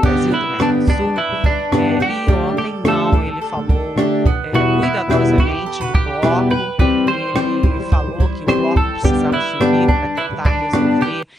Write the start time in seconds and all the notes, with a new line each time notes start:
0.02 G2 D3 G3 B3 D4 G4, kick, crash
0.30 G2 D3 G3 E4 B4
0.59 G2 D3 G3 B3 D4 G4 G5, cross-stick
0.87 G2 D3 G3 D4, kick
1.00 G2 D3 G3
1.16 E4 B4
1.29 G2 D3 G3
1.44 G2 D3 G3 D4, kick
1.72 G2 D3 G3 B3 D4 G4 B4, cross-stick
1.99 G2 D3 G3 G4 G5, cross-stick
2.27 D3 G3 A3 D4 G4, kick
2.55 D3 A3 G4 A4
2.84 D3 A3 D4 G4 A4 G5, cross-stick
3.12 D3 A3 D4, kick
3.26 D3 A3
3.42 A4
3.54 D3 A3
3.67 D3 A3 D4, kick
3.96 D3 A3 D4 G4 A4, cross-stick
4.24 E2 B2 E3 B3, kick
4.52 E2 B2 E3 G3 B3 E4 F#4
4.80 E2 B2 E3 E4 B4
5.08 E2 B2 E3 G3 B3 E4 G5, cross-stick
5.37 E2 B2 E4 G4, kick
5.51 E2 B2 E3
5.66 A4
5.80 E2 B2 E3 F#4 B4
5.94 E2 B2 E3 E4 G4, kick
6.22 E2 B2 E3 G3 B3 E4 B4, cross-stick
6.50 E2 B2 E3 B4 G5
6.79 E3 G3 C4 G4 B4, kick
7.06 E3 G3 C5
7.34 E3 G3 C4 G4 G5, cross-stick
7.62 E3 G3 E4, kick
7.77 E3 G3
7.92 C5, kick
8.04 E3 G3
8.19 E3 G3 E4, kick
8.47 E3 G3 C4 G4 C5, cross-stick
8.75 E3 G3 A4 G5, kick
9.03 G2 D3 G3 B3 D4 G4, kick
9.31 G2 D3 E4 B4
9.59 G2 D3 G3 B3 D4 G4 G5, cross-stick
9.87 G2 D3 G3 D4, kick
10.01 G2 D3 G3
10.17 E4 B4
10.30 G2 D3 G3
10.44 G2 D3 G3 D4, kick
10.72 G2 D3 G3 B3 D4 G4 B4, cross-stick
11.00 G2 D3 G3 G4 G5, cross-stick